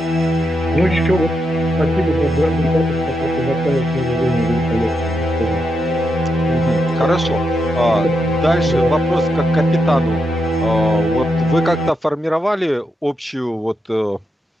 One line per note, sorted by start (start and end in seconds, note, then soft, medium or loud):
0.00 11.90 E2 medium
0.00 11.90 E3 medium
0.00 0.11 B4 medium
0.00 11.90 E5 medium
0.00 11.90 G5 medium
0.12 11.90 E3 medium
2.54 11.90 C5 medium
5.53 11.90 E5 medium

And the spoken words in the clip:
Ну, еще вот спасибо бренду Патос, который предоставил снаряжение великолепное тоже. Хорошо. А, дальше вопрос как капитану. А, вот вы как-то формировали общую вот э,